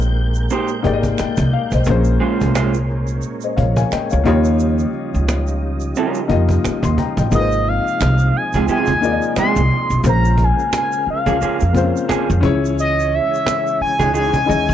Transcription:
Already playing: A#1 A#2 G#3 A#3 D#4 G4 G#4 C5 G5
0.01 cajon slap, shaker
0.16 cajon slap
0.34 shaker
0.50 A#3 D#4 G4 C5, cajon slap, shaker
0.68 shaker
0.82 G#1 A#3 D#4 G4 G#4, cajon bass
0.87 D5
0.93 D#5
1.03 cajon bass, shaker
1.18 D#5 G5, finger snap, muted upright bass stroke, cajon slap, shaker
1.37 C2, cajon bass, shaker
1.52 F5, cajon slap
1.71 B1 C5 D#5, cajon bass, shaker
1.85 A#1 A#3 C#4 F4, cajon bass, shaker
1.89 G#4 C5
2.04 cajon slap, shaker
2.20 G#3 C#4 F4 C5, cajon slap
2.41 C2, cajon bass, shaker
2.54 G#3 C#4 F4 C5, finger snap, cajon slap, shaker
2.74 cajon slap, shaker
2.89 cajon slap
3.08 shaker
3.22 cajon slap, shaker
3.41 C5 D#5, shaker
3.57 A#1 C#5 F5, cajon bass
3.76 F5 G#5, cajon bass, shaker
3.91 D#5 G5, finger snap, muted upright bass stroke, cajon slap, shaker
4.10 C#2 C#5 F5, shaker
4.24 D#2 C#3 F3 G3 A#3 D#4 F4 G4, cajon bass
4.28 C#5
4.44 shaker
4.60 shaker
4.79 shaker
4.93 cajon slap
5.14 C#2, shaker
5.28 finger snap, cajon slap, shaker
5.47 shaker
5.80 cajon slap, shaker
5.95 G3 C#4 F4 A#4, cajon slap, shaker
6.15 shaker
6.28 F2 A#3 D#4 F4 G4 D#5, cajon bass
6.49 cajon bass, shaker
6.64 finger snap, muted upright bass stroke, cajon slap, shaker
6.83 D#2 C6, cajon bass, shaker
6.98 G5 A#5, cajon bass
7.17 A1 D#5 G5, cajon bass, cajon slap, shaker
7.30 G#1 C3 F3 G#3 A#3 D#4 F4 G#4, cajon bass, shaker
7.35 B4 D#5
7.41 C5
7.52 cajon slap, shaker
7.66 F5, cajon slap
7.87 shaker
8.01 C2, finger snap, cajon slap, shaker
8.19 cajon slap, shaker
8.35 G#5, cajon slap
8.53 C#2 G#3 C4 F4 G#4, cajon bass, cajon slap, shaker
8.68 G#3 C4 F4 G#4 G#5, muted upright bass stroke, cajon slap, shaker
8.86 D#2, cajon bass, shaker
9.01 A#3 D#4 F4 G#4, cajon slap, shaker
9.05 D5
9.12 D#5
9.22 shaker
9.36 G#3 C4 F4 G#4 C6, finger snap, muted upright bass stroke, cajon slap, shaker
9.56 C2, shaker
9.69 cajon slap
9.90 B1, shaker
10.03 A#1 C#3 A#3 C#4 F4 G#4 C5, cajon bass, shaker
10.09 A#5
10.25 shaker
10.37 cajon bass
10.44 G#5
10.59 shaker
10.73 finger snap, cajon slap, shaker
10.77 G#5
10.92 cajon slap, shaker
11.06 muted upright bass stroke, cajon slap
11.10 F5
11.26 C#2 F3 A#3 C#4 G#4, cajon bass, cajon slap, shaker
11.41 F3 A#3 C#4 G#4, muted upright bass stroke, shaker
11.60 F2, shaker
11.73 A#3 C4 F4 G#4, cajon bass, shaker
11.77 C#4 C5
11.96 shaker
12.09 F3 A#3 C#4 G#4, finger snap, muted upright bass stroke, cajon slap, shaker
12.30 F2, shaker
12.41 C#2 E3 C#4 E4 G#4, cajon bass
12.45 C#5
12.65 shaker
12.77 D#5, cajon slap, shaker
13.00 shaker
13.11 E5, cajon slap
13.34 shaker
13.46 finger snap, cajon slap, shaker
13.66 cajon slap, shaker
13.79 G#5, muted upright bass stroke, cajon slap
13.99 C#2 E3 G#3 D#4 G#4, cajon bass, cajon slap, shaker
14.13 E3 G#3 D#4 G#4, shaker
14.17 G#5
14.33 cajon bass, shaker
14.45 C#4 D#4 E4 G#4 D#5
14.49 D#2, shaker
14.69 C#3, shaker

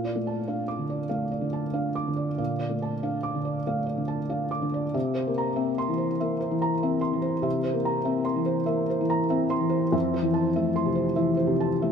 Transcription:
Already playing: A#2 F5
0.05 D5
0.15 A3
0.27 A5
0.47 D4 F5
0.68 D6
0.79 D3
0.90 D5
1.09 A3 F5
1.32 D5
1.41 D3
1.53 A5
1.74 D4 F5
1.95 D6
2.08 D3
2.16 D5
2.38 A#2 F5
2.60 D5
2.70 A3
2.82 A5
3.03 D4 F5
3.23 D6
3.35 D3
3.45 D5
3.67 A3 F5
3.86 D5
3.97 D3
4.08 A5
4.29 D4 F5
4.51 D6
4.62 D3
4.74 D5
4.94 C3 E5
5.15 C5
5.27 A#3
5.38 A#5
5.56 C4 E5
5.78 C6
5.89 E3
5.98 C5
6.20 A#3 E5
6.41 C5
6.51 E3
6.62 A#5
6.83 C4 E5
7.01 C6
7.13 E3
7.22 C5
7.42 C3 E5
7.64 C5
7.74 A#3
7.85 A#5
8.05 C4 E5
8.25 C6
8.36 E3
8.46 C5
8.66 A#3 E5
8.90 C5
9.01 E3
9.10 A#5
9.30 C4 E5
9.50 C6
9.60 E3
9.70 C5
9.92 F2 E5
10.14 C5
10.22 E3
10.34 A5
10.56 A3 E5
10.76 C6
10.85 C3
10.95 C5
11.16 E3 E5
11.37 C5
11.47 C3
11.60 A5
11.82 A3 E5

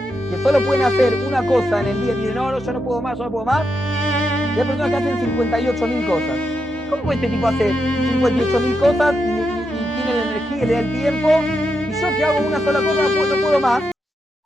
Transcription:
Already playing: A#1 A#3 D4 A4
0.10 G1 G4
0.97 B3 D4
1.40 F4
1.81 C2 G4
2.65 C4 D#4
3.48 G1 G2 D4
4.39 A#3 D4
4.83 F4
5.25 D#2 D#4
6.15 C4
7.03 F1 F2 C4
7.95 A3 C4
8.40 G4
8.84 D2 F4
9.71 A#3 D4
10.59 C2 D#4
11.48 G2
11.93 A4
12.38 G3 A3 D#4 G4
13.81 F4

